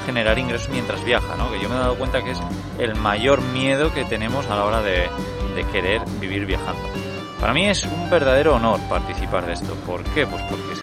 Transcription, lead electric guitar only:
0.00 0.29 D5 medium
0.27 0.69 C#5 medium
0.71 0.95 B4 medium
0.96 1.17 A#4 medium
1.17 2.47 B4 medium
2.96 3.17 D5 medium
3.17 3.22 F5 medium
3.33 3.39 C#5 medium
3.40 3.86 D5 medium
3.85 4.26 C#5 medium
4.29 4.49 B4 medium
4.50 4.71 A#4 medium
4.71 6.01 B4 medium
6.53 6.72 A#4 medium
6.72 6.93 B4 medium
6.95 7.17 C#5 medium
7.18 7.39 D5 medium
7.40 7.46 D5 medium
7.64 7.70 C#5 medium
7.84 8.04 F5 medium
8.05 9.35 G5 medium
10.05 10.26 D5 medium
10.30 10.51 F5 medium
10.53 10.81 D5 medium

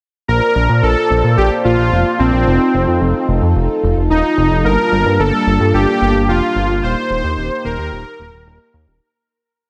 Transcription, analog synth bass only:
0.28 0.41 A#1 loud
0.56 0.68 A#1 medium
0.69 0.82 A#2 medium
0.83 0.95 A#1 loud
1.10 1.22 A#1 medium
1.24 1.36 A#2 medium
1.37 1.50 A#1 medium
1.65 1.77 A#1 loud
1.78 1.91 A#1 medium
1.92 2.04 F1 loud
2.19 2.32 A#1 loud
2.33 2.45 A#1 medium
2.47 2.59 F1 loud
2.74 2.86 F1 medium
2.87 3.00 F2 medium
3.01 3.13 F1 loud
3.28 3.41 F1 medium
3.42 3.54 F2 medium
3.56 3.68 F1 loud
3.83 3.95 F1 medium
3.97 4.09 F1 medium
4.10 4.22 D#1 loud
4.37 4.50 F1 medium
4.51 4.63 F1 medium
4.65 4.77 G1 loud
4.92 5.04 G1 medium
5.06 5.18 G2 medium
5.19 5.32 G1 loud
5.47 5.59 G1 medium
5.60 5.72 G2 medium
5.74 5.86 G1 medium
6.01 6.13 G1 loud
6.15 6.27 G1 medium
6.28 6.41 F1 loud
6.56 6.68 G1 loud
6.69 6.82 G1 medium
6.83 6.95 D#1 loud
7.10 7.22 D#1 medium
7.24 7.36 D#2 medium
7.37 7.50 D#1 loud
7.65 7.77 D#1 medium
7.78 7.91 D#2 medium
7.92 8.04 D#1 medium
8.19 8.32 D#1 medium
8.33 8.45 D#1 medium
8.46 8.59 D#1 loud
8.74 8.86 D#2 medium
8.87 9.00 D#1 medium

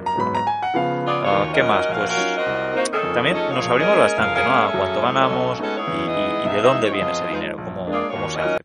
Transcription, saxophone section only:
1.06 1.20 B3 loud
1.06 1.20 F4 medium
1.06 1.20 G#4 loud
1.06 1.20 D5 loud
1.23 1.48 A#3 medium
1.23 1.48 F4 medium
1.23 1.48 F#4 medium
1.23 1.48 C#5 loud
1.52 1.90 C#4 medium
1.52 1.90 F#4 medium
1.52 1.90 A#4 loud
1.52 1.90 D#5 loud
1.91 2.07 C#4 loud
1.91 2.07 F#4 loud
1.91 2.06 A#4 loud
1.91 2.06 F5 loud
2.08 2.33 C#4 loud
2.08 2.33 F#4 loud
2.08 2.33 A#4 medium
2.08 2.33 F5 loud
2.36 2.72 C4 medium
2.36 2.72 F#4 loud
2.36 2.72 A#4 medium
2.36 2.72 D#5 loud
2.76 2.83 A#3 medium
2.76 2.83 D#4 medium
2.76 2.83 F#4 medium
2.76 2.83 C5 loud
2.92 3.29 D#3 loud
2.92 3.29 C#4 medium
2.92 3.29 G#4 medium
2.92 3.29 A4 loud
3.32 3.47 C#4 loud
3.32 3.47 G#4 medium
3.32 3.47 A4 medium
3.32 3.47 D#5 loud
3.49 3.77 A#3 medium
3.49 3.77 F4 medium
3.49 3.77 G#4 medium
3.49 3.77 C#5 loud
3.78 4.15 C#4 loud
3.78 4.15 G#4 loud
3.78 4.14 A#4 loud
3.78 4.15 D#5 loud
4.18 4.34 C#4 loud
4.18 4.34 G#4 medium
4.18 4.33 A#4 loud
4.18 4.33 F5 loud
4.35 4.61 C#4 loud
4.35 4.61 G#4 loud
4.35 4.60 A#4 loud
4.35 4.60 F5 loud
4.63 5.02 C#4 medium
4.63 5.02 G#4 medium
4.63 5.02 A4 medium
4.63 5.03 E5 loud
5.03 5.19 A3 medium
5.03 5.19 E4 medium
5.03 5.19 G#4 medium
5.03 5.19 C#5 loud
5.20 5.57 F#3 medium
5.20 5.57 C#4 medium
5.20 5.57 D#4 medium
5.20 5.57 A4 loud
5.61 5.77 C#4 medium
5.61 5.77 F#4 medium
5.61 5.77 A4 medium
5.61 5.77 D#5 medium
5.76 6.02 B3 medium
5.76 6.02 E4 medium
5.76 6.03 G#4 medium
5.76 6.02 C#5 loud
6.05 6.44 B3 medium
6.05 6.45 E4 loud
6.05 6.44 G#4 medium
6.05 6.45 D#5 loud
6.45 6.61 B3 medium
6.45 6.61 D#4 medium
6.45 6.61 G#4 medium
6.45 6.61 E5 loud
6.62 6.80 B3 medium
6.62 6.80 D#4 loud
6.62 6.81 G#4 medium
6.62 6.81 E5 loud
6.83 6.91 C#5 medium
6.91 7.30 B3 medium
6.91 7.30 F4 medium
6.91 7.30 G#4 medium
6.91 7.30 D#5 medium
7.32 7.39 G#3 medium
7.32 7.39 D#4 medium
7.32 7.40 F4 medium
7.32 7.39 B4 medium
7.91 8.05 A#3 medium
7.91 8.05 F4 medium
7.91 8.05 G#4 medium
7.91 8.05 D5 medium
8.08 8.34 A#3 medium
8.08 8.34 F4 medium
8.08 8.34 F#4 medium
8.08 8.34 C#5 loud
8.35 8.58 C#4 loud
8.35 8.58 F#4 medium
8.35 8.58 A#4 medium
8.35 8.58 D#5 loud

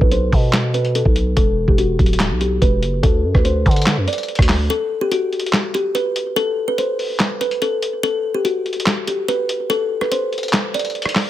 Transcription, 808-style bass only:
0.01 0.31 B1 loud
0.33 1.03 B2 loud
1.05 1.35 B1 loud
1.37 1.67 E1 loud
1.68 1.98 E1 loud
1.99 2.32 D1 loud
2.30 2.60 B1 loud
2.62 2.84 E1 loud
2.83 3.02 F#1 loud
3.03 3.26 D2 loud
3.24 3.34 F#2 loud
3.35 3.65 D2 loud
3.66 3.99 D3 loud
3.97 4.07 F#2 loud
4.39 4.69 D2 loud

